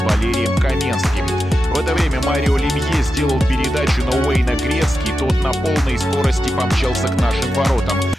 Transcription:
Already playing: F#2 C#3 A3 F#4
0.10 kick, clap, closed hi-hat
0.22 C#5, closed hi-hat
0.33 C#4 C#5 C#6, open hi-hat
0.46 closed hi-hat
0.57 F#4, kick, closed hi-hat
0.69 A4 A5, closed hi-hat
0.81 F#4, open hi-hat
0.93 A5, closed hi-hat
1.04 G#4 G#5, kick, clap, closed hi-hat
1.17 C#5, closed hi-hat
1.28 F#4, open hi-hat
1.40 closed hi-hat
1.52 D2 D3 E4 F#4 A4 A5, kick, closed hi-hat
1.64 closed hi-hat
1.75 F#4, open hi-hat
1.88 F#4, closed hi-hat
1.99 kick, clap, closed hi-hat
2.11 A4, closed hi-hat
2.22 C#4 C#5 C#6, open hi-hat
2.35 closed hi-hat
2.46 F#5, kick, closed hi-hat
2.58 A4 A5, closed hi-hat
2.70 F#4, open hi-hat
2.82 F#4, closed hi-hat
2.93 A4 A5, kick, clap, closed hi-hat
3.06 A5, closed hi-hat
3.17 C#4, open hi-hat
3.29 closed hi-hat
3.41 A4 C#5 A5, kick, closed hi-hat
3.53 closed hi-hat
3.64 F#4, open hi-hat
3.77 C#5, closed hi-hat
3.88 kick, clap, closed hi-hat
4.00 C#5, closed hi-hat
4.12 C#4 F#4 F#5, open hi-hat
4.24 closed hi-hat
4.35 F#4, kick, closed hi-hat
4.47 D4 D5, closed hi-hat
4.59 F#4, open hi-hat
4.71 A5, closed hi-hat
4.82 D4 D5, kick, clap, closed hi-hat
4.95 C#5, closed hi-hat
5.06 F#4, open hi-hat
5.18 closed hi-hat
5.30 F#2 C#3 F#4 F#5, kick, closed hi-hat
5.42 closed hi-hat
5.53 F#4, open hi-hat
5.66 F#4, closed hi-hat
5.77 kick, clap, closed hi-hat
5.89 A4, closed hi-hat
6.00 C#4 A4 A5, open hi-hat
6.13 closed hi-hat
6.24 F#5, kick, closed hi-hat
6.36 F#4 F#5, closed hi-hat
6.48 F#4, open hi-hat
6.60 F#4, closed hi-hat
6.71 E4 E5, kick, clap, closed hi-hat
6.84 A5, closed hi-hat
6.95 C#4, open hi-hat
7.07 closed hi-hat
7.19 A4 C#5 A5, kick, closed hi-hat
7.31 closed hi-hat
7.42 F#4, open hi-hat
7.55 C#5, closed hi-hat
7.66 kick, clap, closed hi-hat
7.78 C#5, closed hi-hat
7.89 C#4 C#5 C#6, open hi-hat
8.02 closed hi-hat

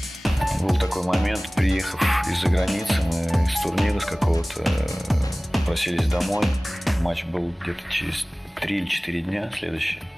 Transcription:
0.03 open hi-hat, tambourine
0.15 closed hi-hat
0.25 kick, snare, closed hi-hat, tambourine
0.37 closed hi-hat
0.47 open hi-hat, tambourine
0.59 closed hi-hat
0.69 kick, closed hi-hat, tambourine
0.81 snare, closed hi-hat
0.91 open hi-hat, tambourine
1.03 closed hi-hat
1.13 kick, snare, closed hi-hat, tambourine
1.25 closed hi-hat
1.35 snare, open hi-hat, tambourine
1.47 closed hi-hat
1.52 closed hi-hat
1.57 kick, closed hi-hat, tambourine
1.69 snare, closed hi-hat
1.79 open hi-hat, tambourine
1.91 closed hi-hat
2.01 kick, snare, closed hi-hat, tambourine
2.13 closed hi-hat
2.23 open hi-hat, tambourine
2.35 closed hi-hat
2.45 kick, closed hi-hat, tambourine
2.57 snare, closed hi-hat
2.68 snare, open hi-hat, tambourine
2.79 snare, closed hi-hat
2.89 kick, snare, closed hi-hat, tambourine
3.01 closed hi-hat
3.12 open hi-hat, tambourine
3.23 closed hi-hat
3.29 closed hi-hat
3.34 kick, closed hi-hat, tambourine
3.45 closed hi-hat
3.56 open hi-hat, tambourine
3.68 closed hi-hat
3.78 kick, snare, closed hi-hat, tambourine
3.89 closed hi-hat
4.00 open hi-hat, tambourine
4.12 closed hi-hat
4.21 kick, closed hi-hat, tambourine
4.33 snare, closed hi-hat
4.44 open hi-hat, tambourine
4.56 closed hi-hat
4.66 kick, snare, closed hi-hat, tambourine
4.78 closed hi-hat
4.88 snare, open hi-hat, tambourine
5.00 closed hi-hat
5.05 closed hi-hat
5.10 kick, closed hi-hat, tambourine
5.22 snare, closed hi-hat
5.32 open hi-hat, tambourine
5.44 closed hi-hat
5.54 kick, snare, closed hi-hat, tambourine
5.66 closed hi-hat
5.76 open hi-hat, tambourine
5.88 closed hi-hat
5.98 kick, closed hi-hat, tambourine
6.10 snare, closed hi-hat
6.20 snare, open hi-hat, tambourine
6.32 snare, closed hi-hat
6.42 kick, snare, closed hi-hat, tambourine
6.54 closed hi-hat
6.65 open hi-hat, tambourine
6.76 closed hi-hat
6.81 closed hi-hat
6.87 kick, snare, open hi-hat

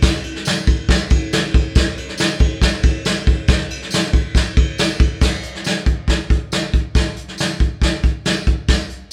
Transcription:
0.02 kick, snare, ride, tambourine
0.24 ride
0.36 snare
0.45 snare, ride, tambourine
0.67 kick, ride
0.89 kick, snare, ride, tambourine
1.10 kick, ride
1.33 snare, ride, tambourine
1.54 kick, ride
1.75 kick, snare, ride, tambourine
1.97 ride
2.09 snare
2.18 snare, ride, tambourine
2.39 kick, ride
2.62 kick, snare, ride, tambourine
2.83 kick, ride
3.05 snare, ride, tambourine
3.27 kick, ride
3.48 kick, snare, ride, tambourine
3.70 ride
3.82 snare
3.91 snare, ride, tambourine
4.13 kick, ride
4.35 kick, snare, ride, tambourine
4.57 kick, ride
4.78 snare, ride, tambourine
5.00 kick, ride
5.21 kick, snare, crash, tambourine
5.43 closed hi-hat
5.55 snare
5.64 snare, closed hi-hat, tambourine
5.86 kick, closed hi-hat
6.08 kick, snare, closed hi-hat, tambourine
6.30 kick, closed hi-hat
6.52 snare, closed hi-hat, tambourine
6.74 kick, closed hi-hat
6.95 kick, snare, closed hi-hat, tambourine
7.16 closed hi-hat
7.28 snare
7.38 snare, closed hi-hat, tambourine
7.60 kick, closed hi-hat
7.82 kick, snare, closed hi-hat, tambourine
8.03 kick, closed hi-hat
8.25 snare, closed hi-hat, tambourine
8.46 kick, closed hi-hat
8.68 kick, snare, closed hi-hat, tambourine
8.89 closed hi-hat

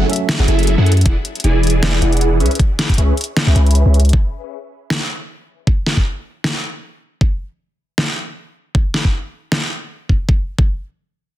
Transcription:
Already playing: F#3 A3 C#4 A4 E5
0.08 F#3 C#4 A4 E5, closed hi-hat
0.13 closed hi-hat
0.16 closed hi-hat
0.29 snare, closed hi-hat
0.39 F#1 F#3 E4 G#4 A4 F#5
0.48 F#1 F#3 E4 G#4 A4 E5, closed hi-hat
0.59 closed hi-hat
0.63 closed hi-hat
0.67 closed hi-hat
0.78 F#2 F#3 E4 G#4 A4 F#5
0.86 closed hi-hat
0.92 closed hi-hat
0.97 closed hi-hat
1.01 closed hi-hat
1.06 E1 E3 E4 G#4 D5 F#5, kick, closed hi-hat
1.25 closed hi-hat
1.35 closed hi-hat
1.40 closed hi-hat
1.44 E1 E3 E4 G#4 D5 G#5, closed hi-hat
1.63 closed hi-hat
1.67 closed hi-hat
1.70 closed hi-hat
1.83 snare, closed hi-hat
2.02 E1 E3 E4 G#4 D5 F#5, closed hi-hat
2.13 closed hi-hat
2.17 closed hi-hat
2.21 closed hi-hat
2.40 C#2 C#4 G#4 B4 E5 C#6, closed hi-hat
2.46 closed hi-hat
2.51 closed hi-hat
2.55 closed hi-hat
2.59 kick, closed hi-hat
2.79 snare, closed hi-hat
2.89 kick, closed hi-hat
2.94 closed hi-hat
2.98 C#2 C#4 G#4 B4 E5 C#6, closed hi-hat
3.17 closed hi-hat
3.21 closed hi-hat
3.24 closed hi-hat
3.37 snare, closed hi-hat
3.47 C#2 C#4 G#4 B4 E5 C#6
3.56 C#2 C#4 G#4 B4 E5 B5, closed hi-hat
3.67 closed hi-hat
3.71 closed hi-hat
3.75 closed hi-hat
3.85 C#2 C#4 G#4 B4 E5 C#6
3.94 closed hi-hat
4.00 closed hi-hat
4.05 closed hi-hat
4.09 closed hi-hat
4.13 kick
4.90 snare
5.67 kick
5.86 snare
5.97 kick
6.44 snare
7.21 kick
7.98 snare
8.75 kick
8.94 snare
9.05 kick
9.52 snare
10.09 kick
10.29 kick
10.59 kick

